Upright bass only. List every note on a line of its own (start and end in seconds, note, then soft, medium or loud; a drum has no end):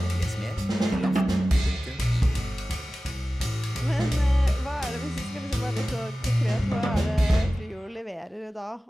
0.00 0.20 F2 loud
0.22 0.56 A2 medium
0.57 0.91 G2 medium
0.92 1.27 D2 medium
1.28 1.62 F#2 medium
1.64 1.98 D2 medium
1.99 2.20 A#1 medium
2.22 muted upright bass stroke soft
2.34 2.68 G1 medium
2.69 2.91 D2 medium
2.93 muted upright bass stroke soft
3.05 3.39 C2 medium
3.40 3.75 A1 medium
3.75 4.10 A#1 loud
4.11 4.45 C2 medium
4.46 4.81 D2 medium
4.82 5.16 E2 medium
5.17 5.51 G2 medium
5.53 5.87 A2 loud
5.88 6.22 C3 medium
6.23 6.58 A#2 medium
6.58 6.93 G2 medium
6.93 7.28 E2 medium
7.29 7.51 F1 medium